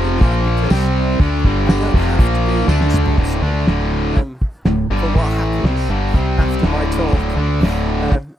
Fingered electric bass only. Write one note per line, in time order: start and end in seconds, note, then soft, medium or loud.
0.00 0.18 F1 loud
0.21 0.67 A#1 loud
0.71 1.17 C2 medium
1.20 1.43 D2 loud
1.44 1.90 G1 medium
1.94 2.17 F1 medium
2.18 2.65 A#1 medium
2.68 3.14 D2 medium
3.17 3.40 D1 medium
3.42 3.65 D2 medium
3.67 4.13 D1 medium
4.65 4.88 D1 medium
4.90 5.13 G1 medium
5.16 5.62 A1 medium
5.64 5.87 C2 medium
5.89 6.12 G1 medium
6.13 6.60 C2 medium
6.62 7.09 D1 medium
7.13 7.36 D1 medium
7.36 7.60 D2 medium
7.61 8.08 D1 medium